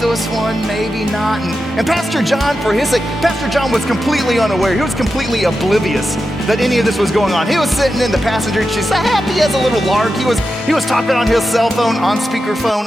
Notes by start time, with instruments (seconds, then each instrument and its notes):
Already playing: fingered electric bass A1, distorted electric guitar A2 E3 A3 C4 E4, clean electric guitar A2 A4, cello D4
0.18 distorted electric guitar A2 E3 A3 C4 E4, clean electric guitar C4, snare, ride
0.63 fingered electric bass A1, distorted electric guitar A2 E3 A3 C4 E4, clean electric guitar G4, snare, ride
1.07 fingered electric bass E2, distorted electric guitar A2 E3 A3 C4 E4, cello C4, clean electric guitar E4, snare, ride
1.52 distorted electric guitar A2 E3 A3 C4 E4, clean electric guitar G4, snare, ride
1.95 fingered electric bass A2, cello E4, clean electric guitar E4, snare, ride
2.40 fingered electric bass A1, clean electric guitar A2, distorted electric guitar A2 E3 A3 C4 E4, cello D4, kick, snare, ride
2.85 distorted electric guitar A2 E3 A3 C4 E4, snare, ride
3.28 fingered electric bass A1, distorted electric guitar A2 E3 A3 C4, clean electric guitar G4, snare, ride
3.32 distorted electric guitar E4
3.73 fingered electric bass E2, distorted electric guitar A2 E3 A3 C4 E4, cello C4, clean electric guitar E4, snare, ride
4.17 distorted electric guitar A2 E3 A3 C4 E4, clean electric guitar G4, snare, ride
4.62 fingered electric bass F#1, cello B3, clean electric guitar E4, snare, ride
5.06 fingered electric bass G1, distorted electric guitar G2 D3 G3 B3 D4, clean electric guitar G3, cello A3, kick, snare, crash
5.29 snare
5.50 distorted electric guitar G2 D3 G3 B3 D4, clean electric guitar D4, snare
5.73 snare
5.94 fingered electric bass G1, distorted electric guitar G2 D3 G3 B3 D4, clean electric guitar B3, snare
6.18 snare
6.38 fingered electric bass D2, distorted electric guitar G2 D3 G3 B3 D4, cello G3, clean electric guitar A4, snare
6.62 snare
6.83 distorted electric guitar G2 D3 G3 B3 D4, clean electric guitar B3, snare
7.05 snare
7.27 fingered electric bass G2, cello D4, clean electric guitar A4, snare
7.50 snare
7.72 fingered electric bass G1, distorted electric guitar G2 D3 G3 B3 D4, clean electric guitar G3, cello B3, kick, snare
7.94 snare
8.16 distorted electric guitar G2 D3 G3 B3 D4, clean electric guitar D4, kick, snare
8.39 snare
8.60 fingered electric bass G1, distorted electric guitar G2 D3 G3 B3 D4, clean electric guitar B3, cello A4, snare
8.83 snare
9.04 fingered electric bass D2, distorted electric guitar G2 D3 G3 B3 D4, cello G4, clean electric guitar A4, snare
9.27 snare
9.39 snare
9.49 distorted electric guitar G2 D3 G3 B3 D4, clean electric guitar B3, snare
9.61 snare
9.72 snare
9.83 snare
9.93 fingered electric bass G2, clean electric guitar A4, snare
10.04 snare
10.16 snare
10.27 snare
10.37 overdriven electric guitar A2 E3 A3 C4 E4, clean electric guitar A2, fingered electric bass A2, cello E4, kick, crash
10.82 overdriven electric guitar A3 C4 E4, clean electric guitar C4, ride
11.26 overdriven electric guitar E3 A3 C4, clean electric guitar G4, kick, ride
11.30 overdriven electric guitar E4
11.70 fingered electric bass A2, clean electric guitar G3, overdriven electric guitar A3 C4 E4, cello C4, snare, ride
11.74 overdriven electric guitar A2 E3
12.15 clean electric guitar C4, ride
12.59 fingered electric bass A2, overdriven electric guitar A3 C4 E4, clean electric guitar G4, ride